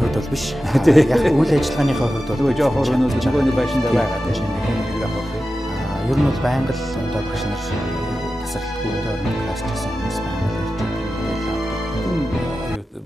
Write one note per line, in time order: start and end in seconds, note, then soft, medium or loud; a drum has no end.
0.00 3.11 D1 medium
0.00 0.17 D2 medium
0.00 0.10 D2 medium
0.00 0.25 D3 loud
0.00 3.06 D3 medium
0.00 0.11 D3 medium
0.00 3.08 A3 medium
0.00 3.09 A3 medium
0.00 0.38 A3 medium
0.00 3.06 D4 medium
0.00 3.10 D4 medium
0.00 3.09 F4 medium
0.00 0.38 F4 medium
0.00 3.06 F4 medium
0.00 0.39 A4 medium
0.00 1.52 C5 medium
0.00 3.10 D5 medium
0.00 0.77 F5 loud
0.00 1.52 E6 medium
0.00 taiko loud
0.40 0.56 D2 medium
0.40 0.49 D2 medium
0.40 0.49 D3 medium
0.40 0.64 F3 medium
0.40 0.48 D4 medium
0.40 0.48 A4 medium
0.40 0.78 A4 medium
0.78 0.94 D2 medium
0.78 0.88 D2 medium
0.78 0.87 D3 medium
0.78 1.02 D4 medium
0.78 0.86 F4 medium
0.78 1.56 A4 medium
0.78 0.86 D5 medium
0.78 1.16 A5 loud
1.17 1.32 D2 medium
1.17 1.26 D2 medium
1.17 1.26 D3 medium
1.17 1.41 D4 medium
1.17 1.26 D4 medium
1.17 1.26 A4 medium
1.17 1.36 A5 loud
1.17 taiko low medium
1.37 1.56 F5 loud
1.55 1.71 D2 loud
1.55 1.64 D2 medium
1.55 1.63 D3 medium
1.55 1.79 D3 loud
1.55 1.92 A3 loud
1.55 1.92 F4 medium
1.55 1.94 B4 medium
1.55 2.33 D6 loud
1.55 taiko medium
1.94 2.02 D2 medium
1.94 2.10 D2 medium
1.94 2.02 D3 medium
1.94 2.18 F3 medium
1.94 2.02 D4 medium
1.94 2.02 A4 medium
1.94 3.10 A4 medium
1.94 taiko high medium
2.33 3.09 A5 loud
2.33 taiko low-mid medium
2.71 2.87 D2 medium
2.71 2.79 D2 medium
2.71 2.79 D3 medium
2.71 2.94 D4 medium
2.71 2.79 D4 medium
2.71 2.79 A4 medium
2.71 taiko low medium
3.08 6.19 A1 loud
3.08 3.18 A1 loud
3.08 3.25 A1 loud
3.08 3.17 A2 loud
3.08 9.08 E3 loud
3.08 9.23 E3 medium
3.08 3.45 A3 loud
3.08 6.13 A3 medium
3.08 3.33 A3 loud
3.08 6.13 C4 medium
3.08 6.18 C4 medium
3.08 9.08 E4 medium
3.08 3.45 E4 medium
3.08 9.24 E4 medium
3.08 4.60 D5 loud
3.08 9.24 E5 medium
3.08 4.61 A5 loud
3.08 taiko loud
3.48 3.56 A1 medium
3.48 3.64 A1 medium
3.48 3.56 A2 medium
3.48 3.71 C4 medium
3.48 3.57 C4 medium
3.48 3.57 A4 medium
3.86 3.95 A1 medium
3.86 4.02 A1 medium
3.86 3.95 A2 medium
3.86 3.94 E4 medium
3.86 4.10 A4 medium
3.86 3.95 C5 medium
4.25 4.33 A1 medium
4.25 4.41 A1 medium
4.25 4.34 A2 medium
4.25 4.34 C4 medium
4.25 4.49 A4 medium
4.25 4.34 A4 medium
4.25 taiko low medium
4.63 4.72 A1 loud
4.63 4.79 A1 loud
4.63 4.71 A2 loud
4.63 4.99 A3 loud
4.63 4.87 A3 loud
4.63 4.99 E4 loud
4.63 5.02 C5 medium
4.63 5.41 C6 loud
4.63 taiko medium
5.02 5.10 A1 medium
5.02 5.18 A1 medium
5.02 5.10 A2 medium
5.02 5.10 C4 medium
5.02 5.26 C4 medium
5.02 5.10 A4 medium
5.02 6.15 A4 loud
5.41 5.79 B5 loud
5.79 5.87 A1 medium
5.79 5.95 A1 medium
5.79 5.87 A2 medium
5.79 5.87 C4 medium
5.79 5.87 A4 medium
5.79 6.03 A4 medium
5.79 5.98 A5 loud
5.99 6.18 F5 loud
6.17 6.25 G#1 loud
6.17 9.27 G#1 loud
6.17 6.33 G#1 loud
6.17 6.26 G#2 loud
6.17 6.41 E3 loud
6.17 6.53 G#3 loud
6.17 9.25 B3 medium
6.17 9.08 B3 loud
6.17 6.53 E4 loud
6.17 6.56 B4 loud
6.17 8.45 D5 medium
6.17 6.95 E5 loud
6.17 8.45 D6 medium
6.17 taiko loud
6.55 6.63 G#1 medium
6.55 6.72 G#1 medium
6.55 6.64 G#2 medium
6.55 6.80 G#3 medium
6.55 6.65 B3 medium
6.55 6.64 G#4 medium
6.55 6.94 B4 loud
6.94 7.02 G#1 medium
6.94 7.10 G#1 medium
6.94 7.03 G#2 medium
6.94 7.03 E4 medium
6.94 7.18 E4 medium
6.94 7.72 B4 loud
6.94 7.03 B4 medium
6.94 7.31 G#5 loud
7.33 7.41 G#1 medium
7.33 7.48 G#1 medium
7.33 7.42 G#2 medium
7.33 7.42 B3 loud
7.33 7.56 E4 medium
7.33 7.41 G#4 medium
7.33 7.52 G#5 loud
7.33 taiko low medium
7.53 7.72 E5 loud
7.71 7.79 G#1 loud
7.71 7.87 G#1 loud
7.71 7.80 G#2 loud
7.71 7.95 E3 loud
7.71 8.07 G#3 loud
7.71 8.07 E4 loud
7.71 8.09 G#4 loud
7.71 8.49 B5 loud
7.71 taiko loud
8.10 8.18 G#1 medium
8.10 8.25 G#1 medium
8.10 8.19 G#2 medium
8.10 8.33 G#3 medium
8.10 8.18 B3 medium
8.10 8.18 G#4 medium
8.10 8.49 G#4 loud
8.48 9.25 B4 loud
8.48 9.25 G#5 loud
8.87 9.02 G#1 medium
8.87 8.95 G#1 medium
8.87 8.95 G#2 medium
8.87 8.95 B3 medium
8.87 9.10 E4 medium
8.87 8.95 G#4 medium
9.24 9.40 A1 loud
9.24 12.34 A1 loud
9.24 9.33 A1 loud
9.24 9.33 A2 loud
9.24 12.76 E3 medium
9.24 12.76 E3 loud
9.24 12.29 A3 loud
9.24 9.49 A3 loud
9.24 9.61 A3 loud
9.24 12.33 C4 medium
9.24 12.29 C4 loud
9.24 12.76 E4 medium
9.24 9.61 E4 loud
9.24 12.76 E4 loud
9.24 9.63 C5 loud
9.24 12.76 E5 medium
9.24 11.52 A5 medium
9.24 10.79 A5 loud
9.24 taiko loud
9.63 9.79 A1 medium
9.63 9.72 A1 medium
9.63 9.72 A2 medium
9.63 9.87 C4 medium
9.63 9.73 C4 medium
9.63 9.72 A4 medium
9.63 10.02 D5 loud
9.63 taiko rim medium
10.02 10.10 A1 medium
10.02 10.18 A1 medium
10.02 10.10 A2 medium
10.02 10.11 E4 medium
10.02 10.25 A4 medium
10.02 10.40 C5 loud
10.02 10.11 C5 medium
10.41 10.49 A1 medium
10.41 10.56 A1 medium
10.41 10.49 A2 medium
10.41 10.49 C4 medium
10.41 10.64 A4 medium
10.41 10.49 A4 medium
10.41 10.79 B4 loud
10.41 taiko low medium
10.79 10.94 A1 loud
10.79 10.87 A1 medium
10.79 10.87 A2 loud
10.79 11.15 A3 loud
10.79 11.03 A3 loud
10.79 11.15 E4 loud
10.79 11.17 C5 loud
10.79 12.33 C6 loud
10.79 taiko loud
11.17 11.33 A1 medium
11.17 11.26 A1 medium
11.17 11.27 A2 medium
11.17 11.26 C4 medium
11.17 11.41 C4 medium
11.17 11.26 A4 medium
11.17 11.56 E5 medium
11.56 11.94 D5 loud
11.94 12.02 A1 medium
11.94 12.10 A1 medium
11.94 12.03 A2 medium
11.94 12.03 C4 medium
11.94 12.18 A4 medium
11.94 12.03 A4 medium
11.94 12.33 C5 medium
12.32 12.40 E1 medium
12.32 12.76 E1 loud
12.32 12.48 E1 loud
12.32 12.41 E2 loud
12.32 12.56 E3 loud
12.32 12.68 G#3 medium
12.32 12.76 B3 medium
12.32 12.69 E4 loud
12.32 12.76 B4 medium
12.32 12.76 E5 loud
12.32 12.76 G#5 loud
12.32 12.76 B5 medium
12.32 taiko loud
12.71 12.76 E1 medium
12.71 12.76 E2 medium
12.71 12.76 G#3 medium
12.71 12.76 B3 medium
12.71 12.76 G#4 medium
12.71 taiko rim soft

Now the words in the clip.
хувьд бол биш. Яг үйл ажиллагааныхаа хувьд бол нөгөө жоохор нөгөө нэг байшиндаа байгаа тийм нэг нэг давхар тийм. Аа ер нь бол байнга л одоо багш нар э, тасралтгүй хөдөө орон нутгаас ч гэсэн хүмүүс байнга л ирж идэг мэдээлэл авдаг. Хэдэн